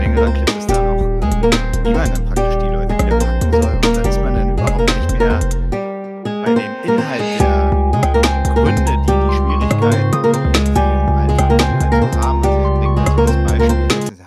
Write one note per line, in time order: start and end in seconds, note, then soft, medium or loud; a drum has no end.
0.00 0.15 C4 medium
0.00 0.15 C5 medium
0.06 0.46 C#2 loud
0.17 0.27 A#3 medium
0.17 0.26 A#4 medium
0.27 0.47 C4 medium
0.27 0.47 C5 medium
0.47 0.68 G#3 medium
0.47 0.67 G#4 medium
0.47 finger snap medium
0.47 snare loud
0.69 0.99 D#1 loud
0.69 1.19 G3 medium
0.69 1.19 G4 loud
0.69 closed hi-hat medium
0.74 closed hi-hat medium
1.01 1.23 D#1 loud
1.22 1.31 D#2 loud
1.22 1.42 G#3 medium
1.22 1.42 G#4 medium
1.32 1.72 D#1 loud
1.32 closed hi-hat medium
1.43 1.53 A#3 medium
1.43 1.52 A#4 medium
1.52 1.83 C4 medium
1.52 1.83 C5 medium
1.52 finger snap loud
1.52 snare loud
1.52 closed hi-hat medium
1.73 1.96 D#1 loud
1.73 closed hi-hat medium
1.85 1.94 A#3 medium
1.85 1.94 A#4 medium
1.94 2.05 A#1 loud
1.94 2.15 C4 medium
1.94 2.14 C5 medium
2.06 2.96 D#1 loud
2.06 closed hi-hat medium
2.15 closed hi-hat medium
2.36 2.87 G3 medium
2.36 2.86 G4 loud
2.36 closed hi-hat medium
2.89 3.10 G#3 medium
2.89 3.09 G#4 medium
2.99 3.40 A#1 loud
2.99 cross-stick medium
2.99 closed hi-hat medium
3.11 3.20 A#3 medium
3.11 3.20 A#4 medium
3.20 3.51 C4 medium
3.20 3.51 C5 medium
3.20 closed hi-hat medium
3.41 3.72 D#2 loud
3.41 closed hi-hat medium
3.52 3.62 A#3 medium
3.52 3.62 A#4 medium
3.62 3.83 C4 medium
3.62 3.82 C5 medium
3.62 closed hi-hat medium
3.73 4.03 D#1 loud
3.83 4.04 A#3 medium
3.83 4.03 A#4 medium
3.83 finger snap medium
3.83 snare loud
3.83 closed hi-hat medium
3.94 closed hi-hat medium
4.04 4.35 F1 loud
4.04 4.55 G3 medium
4.04 4.54 G4 loud
4.04 closed hi-hat medium
4.36 4.59 F1 loud
4.57 4.67 C3 loud
4.57 4.78 G#3 medium
4.57 4.77 G#4 medium
4.67 5.01 F1 loud
4.67 cross-stick medium
4.67 closed hi-hat medium
4.78 4.88 A#3 medium
4.78 4.88 A#4 medium
4.88 5.19 C4 medium
4.88 5.18 C5 medium
4.88 finger snap loud
4.88 snare loud
4.88 closed hi-hat medium
4.99 5.09 F2 loud
5.09 5.32 F1 loud
5.09 closed hi-hat medium
5.20 5.30 A#3 medium
5.20 5.29 A#4 medium
5.30 5.41 F2 loud
5.30 5.50 C4 medium
5.30 5.50 C5 medium
5.41 5.71 F1 loud
5.41 closed hi-hat medium
5.51 closed hi-hat medium
5.72 6.22 G3 medium
5.72 6.22 G4 loud
6.25 6.45 G#3 medium
6.25 6.45 G#4 medium
6.46 6.56 A#3 medium
6.46 6.55 A#4 medium
6.56 6.87 C4 medium
6.56 6.86 C5 medium
6.56 reverse cymbal medium
6.88 6.98 A#3 medium
6.88 6.97 A#4 medium
6.98 7.18 C4 medium
6.98 7.18 C5 medium
7.19 7.39 G#3 medium
7.19 7.39 G#4 medium
7.40 7.71 C#2 loud
7.40 14.07 C#3 medium
7.40 7.90 G3 medium
7.40 14.09 F4 medium
7.40 7.90 G4 loud
7.40 7.99 G#5 loud
7.40 closed hi-hat medium
7.72 7.94 C#2 loud
7.93 8.02 C#3 loud
7.93 8.13 G#3 medium
7.93 8.13 G#4 medium
8.03 8.43 C#2 loud
8.03 8.23 G5 medium
8.03 cross-stick medium
8.03 closed hi-hat medium
8.14 8.24 A#3 medium
8.14 8.23 A#4 medium
8.23 8.54 C4 medium
8.23 8.54 C5 medium
8.23 8.83 G#5 medium
8.23 finger snap loud
8.23 snare loud
8.23 closed hi-hat medium
8.45 8.67 C#2 loud
8.45 closed hi-hat medium
8.56 8.66 A#3 medium
8.56 8.65 A#4 medium
8.66 8.76 G#2 loud
8.66 8.86 C4 medium
8.66 8.86 C5 medium
8.77 9.67 C#2 loud
8.77 closed hi-hat medium
8.87 9.07 A#5 medium
8.87 closed hi-hat medium
9.08 9.58 G3 medium
9.08 9.58 G4 loud
9.08 closed hi-hat medium
9.29 9.49 C6 medium
9.50 10.09 C#6 medium
9.61 9.81 G#3 medium
9.61 9.81 G#4 medium
9.71 10.11 G#2 loud
9.71 cross-stick medium
9.71 closed hi-hat medium
9.82 9.92 A#3 medium
9.82 9.91 A#4 medium
9.92 10.22 C4 medium
9.92 10.22 C5 medium
9.92 closed hi-hat medium
10.13 10.43 C#3 loud
10.13 10.33 D#6 medium
10.13 closed hi-hat medium
10.24 10.33 A#3 medium
10.24 10.33 A#4 medium
10.33 10.54 C4 medium
10.33 10.53 C5 medium
10.33 closed hi-hat medium
10.45 10.74 C#2 loud
10.54 10.75 G#3 medium
10.54 10.74 G#4 medium
10.54 finger snap loud
10.54 snare loud
10.54 closed hi-hat medium
10.66 closed hi-hat medium
10.76 11.06 C#2 loud
10.76 11.26 G3 medium
10.76 11.25 G4 loud
10.76 11.35 G#5 loud
10.76 closed hi-hat medium
11.08 11.37 C#2 loud
11.29 11.49 G#3 medium
11.29 11.49 G#4 medium
11.38 11.72 C#2 loud
11.38 11.59 G5 medium
11.38 cross-stick medium
11.38 closed hi-hat medium
11.50 11.59 A#3 medium
11.50 11.59 A#4 medium
11.59 11.90 C4 medium
11.59 11.90 C5 medium
11.59 12.19 G#5 medium
11.59 finger snap loud
11.59 snare loud
11.59 closed hi-hat medium
11.71 11.80 C#3 loud
11.80 12.03 C#2 loud
11.80 closed hi-hat medium
11.92 12.01 A#3 medium
11.92 12.01 A#4 medium
12.01 12.12 C#3 loud
12.01 12.22 C4 medium
12.01 12.21 C5 medium
12.13 13.03 C#2 loud
12.13 closed hi-hat medium
12.22 12.42 A#5 medium
12.22 closed hi-hat medium
12.43 12.94 G3 medium
12.43 12.93 G4 loud
12.43 closed hi-hat medium
12.65 12.84 C6 medium
12.85 13.25 C#6 medium
12.96 13.17 G#3 medium
12.96 13.16 G#4 medium
13.06 13.47 C#2 loud
13.06 cross-stick medium
13.06 closed hi-hat medium
13.18 13.27 A#3 medium
13.18 13.27 A#4 medium
13.27 13.58 C4 medium
13.27 13.57 C5 loud
13.27 closed hi-hat medium
13.48 13.89 C#2 loud
13.48 closed hi-hat medium
13.59 13.69 A#3 medium
13.59 13.69 A#4 medium
13.69 13.90 C4 medium
13.69 13.89 C5 medium
13.69 closed hi-hat medium
13.90 14.09 G#3 medium
13.90 14.09 G#4 medium
13.90 finger snap medium
13.90 snare loud
13.90 closed hi-hat medium
14.01 closed hi-hat medium